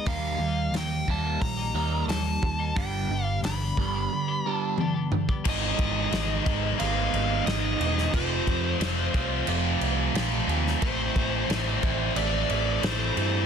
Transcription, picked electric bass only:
0.06 0.34 D#2 medium
0.39 0.67 D#2 medium
0.71 1.00 D#2 medium
1.08 1.35 D#2 medium
1.42 1.69 A#1 medium
1.73 2.01 D#2 medium
2.07 2.35 D#2 medium
2.43 2.70 D#2 medium
2.76 3.04 G1 medium
3.09 3.37 G1 medium
3.42 3.70 G1 medium
3.77 4.05 G1 medium
5.45 5.71 G#1 loud
5.79 6.04 G#1 medium
6.12 6.38 G#1 medium
6.46 6.71 G#1 medium
6.81 7.06 G#1 medium
7.14 7.39 G#1 medium
7.47 7.72 G#1 medium
7.80 8.06 E1 medium
8.13 8.39 F1 loud
8.47 8.72 F2 medium
8.81 9.06 F1 medium
9.14 9.40 C2 medium
9.48 9.73 F1 medium
9.81 10.07 C2 medium
10.14 10.40 A#1 medium
10.47 10.73 D#2 medium
10.82 11.08 A1 loud
11.16 11.41 A1 medium
11.50 11.75 A1 loud
11.83 12.08 A1 medium
12.16 12.42 A1 medium
12.50 12.76 A1 medium
12.83 13.09 A1 medium
13.17 13.43 G2 medium

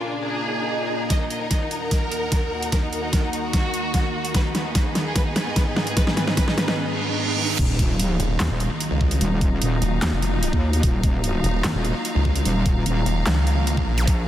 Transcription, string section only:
0.00 1.10 D4 medium
0.00 0.13 G#4 medium
0.00 4.85 A#4 medium
0.00 1.10 F5 medium
0.00 0.13 G#5 medium
0.21 5.64 A#5 medium
1.10 5.17 D#4 medium
1.29 5.34 F#5 medium
4.35 6.78 B3 medium
4.45 6.78 G#4 medium
4.64 6.78 D#5 medium
4.99 6.78 G#5 medium
7.59 14.27 D#4 medium
7.73 14.07 F#3 medium
7.73 14.27 F5 medium
8.44 14.27 A#5 medium
14.07 14.27 C#4 medium
14.13 14.27 A#4 medium

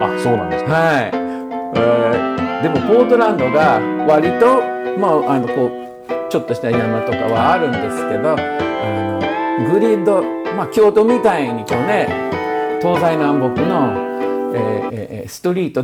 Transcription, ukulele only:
0.00 0.26 F#4 medium
0.00 0.26 B4 medium
0.00 0.26 D#5 medium
0.00 0.25 F#5 medium
0.26 0.50 F#4 soft
0.26 0.50 B4 soft
0.26 0.50 F#5 soft
0.51 1.12 F#4 medium
0.51 1.12 B4 medium
0.51 1.13 D#5 medium
0.51 1.13 F#5 medium
1.12 1.50 C4 medium
1.12 1.51 A4 loud
1.12 1.50 C5 medium
1.12 1.50 F5 loud
1.51 1.74 C4 soft
1.51 1.75 A4 medium
1.51 1.75 F5 medium
1.75 2.13 C4 medium
1.75 2.12 A4 medium
1.75 2.13 C5 medium
1.75 2.14 F5 medium
2.13 2.36 C4 soft
2.13 2.37 A4 medium
2.36 2.75 C4 medium
2.36 2.74 A4 medium
2.36 2.75 C5 medium
2.36 2.73 F5 medium
2.74 2.99 C4 soft
2.74 2.99 A4 medium
2.74 2.99 F5 soft
2.99 3.61 C4 medium
2.99 3.62 A4 medium
2.99 3.61 C5 medium
3.61 4.00 F#4 medium
3.61 3.99 B4 medium
3.61 3.99 D#5 medium
3.61 3.98 F#5 medium
3.99 4.22 F#4 soft
3.99 4.22 B4 soft
3.99 4.23 F#5 medium
4.22 4.61 F#4 medium
4.22 4.61 B4 medium
4.22 4.61 D#5 medium
4.22 4.59 F#5 medium
4.61 4.84 F#4 soft
4.61 4.85 B4 soft
4.61 4.85 F#5 soft
4.84 5.23 F#4 medium
4.84 5.22 B4 medium
4.84 5.23 D#5 medium
4.84 5.21 F#5 medium
5.22 5.46 F#4 soft
5.22 5.47 B4 soft
5.22 5.47 F#5 medium
5.47 6.10 F#4 medium
5.47 6.09 B4 medium
5.47 6.08 D#5 medium
5.47 6.10 F#5 medium
6.09 6.48 E4 medium
6.09 6.47 G4 medium
6.09 6.48 B4 medium
6.09 6.46 E5 loud
6.48 6.71 E4 soft
6.48 6.72 B4 medium
6.48 6.71 E5 medium
6.72 7.11 E4 medium
6.72 7.10 G4 medium
6.72 7.10 B4 medium
6.72 7.09 E5 medium
7.10 7.34 E4 soft
7.10 7.35 B4 soft
7.10 7.34 E5 soft
7.35 7.72 E4 medium
7.35 7.71 G4 medium
7.35 7.72 B4 medium
7.35 7.71 E5 medium
7.72 7.96 E4 soft
7.72 7.97 B4 soft
7.72 7.96 E5 soft
7.97 8.60 E4 medium
7.97 8.59 G4 medium
7.97 8.59 B4 medium
7.97 8.60 E5 medium
8.59 8.97 E4 medium
8.59 8.97 G4 medium
8.59 8.95 A4 medium
8.59 8.98 C5 medium
8.97 9.21 E4 soft
8.97 9.21 G4 soft
8.97 9.21 A4 medium
9.21 9.59 E4 medium
9.21 9.60 G4 medium
9.21 9.58 A4 medium
9.21 9.60 C5 medium
9.59 9.83 E4 soft
9.59 9.83 G4 soft
9.59 9.83 A4 medium
9.83 10.22 E4 medium
9.83 10.22 G4 medium
9.83 10.20 A4 medium
9.83 10.22 C5 medium
10.22 10.45 E4 medium
10.22 10.45 G4 soft
10.22 10.45 A4 medium
10.45 11.09 E4 medium
10.45 11.08 G4 medium
10.45 11.09 A4 loud
10.45 11.08 C5 medium
11.08 11.47 D#4 medium
11.08 11.46 F#4 loud
11.08 11.45 A4 loud
11.08 11.47 B4 medium
11.46 11.69 D#4 soft
11.46 11.69 F#4 soft
11.46 11.69 A4 medium
11.70 12.09 D#4 medium
11.70 12.09 F#4 medium
11.70 12.07 A4 medium
11.70 12.08 B4 medium
12.08 12.33 A4 medium
12.32 12.70 D#4 medium
12.32 12.69 F#4 medium
12.32 12.68 A4 medium
12.32 12.71 B4 medium
12.70 12.95 D#4 soft
12.70 12.95 F#4 soft
12.70 12.95 A4 soft
12.95 13.58 D#4 medium
12.95 13.58 F#4 medium
12.95 13.58 A4 medium
12.95 13.57 B4 medium
13.58 13.96 D4 medium
13.58 13.95 E4 medium
13.58 13.96 G4 medium
13.58 13.94 B4 medium
13.95 14.20 D4 soft
13.95 14.20 E4 medium
13.95 14.20 B4 medium
14.20 14.58 D4 medium
14.20 14.57 E4 medium
14.20 14.59 G4 medium
14.20 14.56 B4 medium
14.57 14.81 D4 soft
14.57 14.82 E4 medium
14.57 14.82 B4 medium
14.82 14.91 D4 medium
14.82 14.91 E4 medium
14.82 14.91 G4 medium
14.82 14.91 B4 medium

